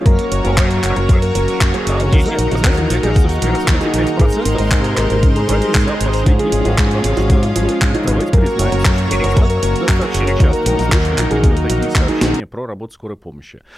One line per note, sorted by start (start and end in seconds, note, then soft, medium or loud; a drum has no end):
0.06 0.16 F#2 loud
0.06 2.10 F#3 medium
0.06 0.41 F#3 medium
0.06 0.41 A#3 medium
0.06 0.41 C#4 medium
0.06 4.15 F#4 medium
0.06 6.22 A#4 medium
0.06 0.26 A#4 loud
0.06 0.41 A#4 medium
0.06 2.11 C#5 medium
0.06 kick loud
0.06 closed hi-hat medium
0.19 closed hi-hat soft
0.32 0.42 F#1 loud
0.32 0.72 C#5 loud
0.32 closed hi-hat medium
0.44 0.55 F#1 medium
0.44 0.93 F#3 medium
0.44 0.93 A#3 medium
0.44 0.93 C#4 medium
0.44 0.93 A#4 loud
0.44 closed hi-hat soft
0.57 0.79 F#2 loud
0.57 kick loud
0.57 clap loud
0.57 closed hi-hat medium
0.71 closed hi-hat soft
0.83 0.94 F#1 loud
0.83 1.14 C#5 loud
0.83 clap medium
0.83 closed hi-hat medium
0.96 1.07 F#1 medium
0.96 1.11 F#3 medium
0.96 1.11 A#3 medium
0.96 1.11 C#4 medium
0.96 1.11 A#4 loud
0.96 closed hi-hat soft
1.09 1.30 F#2 medium
1.09 kick loud
1.09 closed hi-hat medium
1.22 1.62 A#4 loud
1.22 closed hi-hat soft
1.35 1.46 F#1 medium
1.35 1.71 F#3 medium
1.35 1.71 A#3 medium
1.35 1.71 C#4 medium
1.35 1.71 A#4 loud
1.35 closed hi-hat medium
1.48 closed hi-hat soft
1.61 1.71 F#2 medium
1.61 kick loud
1.61 clap loud
1.61 closed hi-hat medium
1.74 2.10 F#3 medium
1.74 2.10 A#3 medium
1.74 2.10 C#4 medium
1.74 2.10 G#4 loud
1.74 closed hi-hat soft
1.87 2.08 F#1 medium
1.87 closed hi-hat medium
2.00 2.20 C#5 medium
2.00 closed hi-hat soft
2.13 2.23 D#2 loud
2.13 4.17 D#3 medium
2.13 2.48 F#3 medium
2.13 2.48 A#3 medium
2.13 6.22 D#4 medium
2.13 2.48 D#4 medium
2.13 2.48 A#4 medium
2.13 kick loud
2.13 closed hi-hat medium
2.26 2.56 A#4 loud
2.26 closed hi-hat soft
2.38 2.49 A#1 loud
2.38 closed hi-hat medium
2.51 2.62 A#1 medium
2.51 3.00 F#3 medium
2.51 3.00 A#3 medium
2.51 3.00 D#4 medium
2.51 3.00 A#4 loud
2.51 closed hi-hat soft
2.64 2.86 D#2 loud
2.64 2.95 A#4 loud
2.64 kick loud
2.64 clap loud
2.64 closed hi-hat medium
2.77 closed hi-hat soft
2.90 3.01 A#1 loud
2.90 closed hi-hat medium
3.03 3.14 A#1 medium
3.03 3.17 F#3 medium
3.03 3.17 A#3 medium
3.03 3.17 D#4 medium
3.03 3.23 G#4 medium
3.03 3.17 A#4 loud
3.03 closed hi-hat soft
3.16 3.37 D#2 medium
3.16 kick loud
3.16 closed hi-hat medium
3.29 3.69 F#4 loud
3.29 closed hi-hat soft
3.42 3.52 A#1 medium
3.42 3.78 F#3 medium
3.42 3.78 A#3 medium
3.42 3.78 D#4 medium
3.42 3.78 A#4 loud
3.42 closed hi-hat medium
3.55 closed hi-hat soft
3.68 3.78 D#2 medium
3.68 kick loud
3.68 clap loud
3.68 closed hi-hat medium
3.81 4.16 F#3 medium
3.81 4.16 A#3 medium
3.81 4.16 D#4 medium
3.81 4.11 D#4 loud
3.81 4.16 G#4 loud
3.81 closed hi-hat soft
3.94 4.04 A#1 medium
3.94 closed hi-hat medium
4.07 closed hi-hat soft
4.19 4.30 G#2 loud
4.19 8.29 G#3 medium
4.19 4.55 G#3 medium
4.19 4.55 C4 medium
4.19 4.55 D#4 medium
4.19 4.40 G#4 loud
4.19 4.55 A#4 medium
4.19 6.24 C5 medium
4.19 kick loud
4.19 closed hi-hat medium
4.33 closed hi-hat soft
4.45 4.56 G#1 loud
4.45 4.86 A#4 loud
4.45 closed hi-hat medium
4.58 4.69 G#1 medium
4.58 5.07 G#3 loud
4.58 5.07 C4 medium
4.58 5.07 D#4 medium
4.58 5.07 A#4 loud
4.58 closed hi-hat soft
4.71 4.92 G#2 loud
4.71 kick loud
4.71 clap loud
4.71 closed hi-hat medium
4.84 closed hi-hat soft
4.97 5.08 G#1 loud
4.97 5.27 A#4 loud
4.97 clap medium
4.97 closed hi-hat medium
5.10 5.21 G#1 medium
5.10 5.24 G#3 medium
5.10 5.24 C4 medium
5.10 5.24 D#4 medium
5.10 5.24 A#4 loud
5.10 closed hi-hat soft
5.23 5.44 G#2 medium
5.23 kick loud
5.23 closed hi-hat medium
5.36 5.76 G#4 loud
5.36 closed hi-hat soft
5.49 5.59 G#1 medium
5.49 5.85 G#3 medium
5.49 5.85 C4 medium
5.49 5.85 D#4 medium
5.49 5.85 A#4 loud
5.49 closed hi-hat medium
5.62 closed hi-hat soft
5.75 5.85 G#2 medium
5.75 kick loud
5.75 clap loud
5.75 closed hi-hat medium
5.88 6.23 G#3 medium
5.88 6.23 C4 medium
5.88 6.23 D#4 medium
5.88 6.23 G#4 loud
5.88 closed hi-hat soft
6.01 6.22 G#1 medium
6.01 closed hi-hat medium
6.14 6.34 C5 medium
6.14 closed hi-hat soft
6.26 6.37 G#2 loud
6.26 6.62 F3 medium
6.26 6.62 G#3 medium
6.26 8.31 C#4 medium
6.26 6.62 C#4 medium
6.26 8.31 F4 medium
6.26 6.62 G#4 medium
6.26 kick loud
6.26 closed hi-hat medium
6.39 6.70 G#4 loud
6.39 closed hi-hat soft
6.52 6.63 G#1 loud
6.52 closed hi-hat medium
6.65 6.76 G#1 medium
6.65 7.14 F3 loud
6.65 7.14 G#3 medium
6.65 7.14 C#4 medium
6.65 7.14 G#4 loud
6.65 closed hi-hat soft
6.78 6.99 G#2 loud
6.78 7.08 G#4 loud
6.78 kick loud
6.78 clap loud
6.78 closed hi-hat medium
6.91 closed hi-hat soft
7.04 7.15 G#1 loud
7.04 closed hi-hat medium
7.17 7.28 G#1 medium
7.17 7.31 F3 medium
7.17 7.31 G#3 medium
7.17 7.31 C#4 medium
7.17 7.37 F#4 medium
7.17 7.31 G#4 loud
7.17 closed hi-hat soft
7.30 7.51 G#2 medium
7.30 kick loud
7.30 closed hi-hat medium
7.43 7.83 F4 loud
7.43 closed hi-hat soft
7.56 7.66 G#1 medium
7.56 7.91 F3 medium
7.56 7.91 G#3 medium
7.56 7.91 C#4 medium
7.56 7.91 G#4 loud
7.56 closed hi-hat medium
7.69 closed hi-hat soft
7.82 7.92 G#2 medium
7.82 kick loud
7.82 clap loud
7.82 closed hi-hat medium
7.95 8.30 F3 medium
7.95 8.30 G#3 medium
7.95 8.30 C#4 medium
7.95 8.25 D#4 loud
7.95 8.30 F4 loud
7.95 closed hi-hat soft
8.07 8.18 G#1 medium
8.07 closed hi-hat medium
8.20 closed hi-hat soft
8.33 8.44 F#2 loud
8.33 8.69 F#3 medium
8.33 10.38 F#3 medium
8.33 8.69 A#3 medium
8.33 8.69 C#4 medium
8.33 12.40 F#4 medium
8.33 8.69 A#4 medium
8.33 12.40 A#4 medium
8.33 8.54 A#4 loud
8.33 10.38 C#5 medium
8.33 kick loud
8.33 closed hi-hat medium
8.46 closed hi-hat soft
8.59 8.70 F#1 loud
8.59 9.00 C#5 loud
8.59 closed hi-hat loud
8.72 8.83 F#1 medium
8.72 9.21 F#3 medium
8.72 9.21 A#3 medium
8.72 9.21 C#4 medium
8.72 9.21 A#4 loud
8.72 closed hi-hat soft
8.85 9.06 F#2 loud
8.85 kick loud
8.85 clap loud
8.85 closed hi-hat medium
8.98 closed hi-hat soft
9.11 9.21 F#1 loud
9.11 9.41 C#5 loud
9.11 closed hi-hat loud
9.24 9.34 F#1 medium
9.24 9.38 F#3 loud
9.24 9.38 A#3 medium
9.24 9.38 C#4 medium
9.24 9.38 A#4 loud
9.24 closed hi-hat soft
9.37 9.58 F#2 medium
9.37 kick loud
9.37 closed hi-hat medium
9.50 9.90 A#4 loud
9.50 closed hi-hat soft
9.63 9.73 F#1 medium
9.63 9.98 F#3 medium
9.63 9.98 A#3 medium
9.63 9.98 C#4 medium
9.63 9.98 A#4 loud
9.63 closed hi-hat loud
9.76 closed hi-hat soft
9.88 9.99 F#2 medium
9.88 kick loud
9.88 clap loud
9.88 closed hi-hat medium
10.01 10.37 F#3 medium
10.01 10.37 A#3 medium
10.01 10.37 C#4 medium
10.01 10.37 G#4 loud
10.01 closed hi-hat soft
10.14 10.36 F#1 medium
10.14 closed hi-hat loud
10.27 10.47 C#5 medium
10.27 closed hi-hat soft
10.40 10.51 D#2 loud
10.40 12.40 D#3 medium
10.40 10.76 F#3 medium
10.40 10.76 A#3 medium
10.40 10.76 D#4 medium
10.40 12.40 D#4 medium
10.40 10.76 A#4 medium
10.40 kick loud
10.40 closed hi-hat medium
10.53 10.83 A#4 loud
10.53 closed hi-hat soft
10.66 10.77 A#1 loud
10.66 closed hi-hat loud
10.79 10.90 A#1 medium
10.79 11.28 F#3 medium
10.79 11.28 A#3 medium
10.79 11.28 D#4 medium
10.79 11.28 A#4 loud
10.79 closed hi-hat soft
10.92 11.13 D#2 loud
10.92 11.22 A#4 medium
10.92 kick loud
10.92 clap loud
10.92 closed hi-hat medium
11.05 closed hi-hat soft
11.18 11.28 A#1 loud
11.18 clap medium
11.18 closed hi-hat loud
11.31 11.41 A#1 medium
11.31 11.45 F#3 medium
11.31 11.45 A#3 medium
11.31 11.45 D#4 medium
11.31 11.51 G#4 medium
11.31 11.45 A#4 loud
11.31 closed hi-hat soft
11.44 11.65 D#2 medium
11.44 kick loud
11.44 closed hi-hat medium
11.57 11.97 F#4 loud
11.57 closed hi-hat soft
11.69 11.80 A#1 medium
11.69 12.05 F#3 medium
11.69 12.05 A#3 medium
11.69 12.05 D#4 medium
11.69 12.05 A#4 medium
11.69 closed hi-hat loud
11.82 closed hi-hat soft
11.95 12.06 D#2 medium
11.95 kick loud
11.95 clap loud
11.95 closed hi-hat medium
12.08 12.40 F#3 medium
12.08 12.40 A#3 medium
12.08 12.39 D#4 loud
12.08 12.40 D#4 medium
12.08 12.40 G#4 loud
12.08 closed hi-hat soft
12.21 12.32 A#1 medium
12.21 snare medium
12.21 closed hi-hat loud
12.34 closed hi-hat soft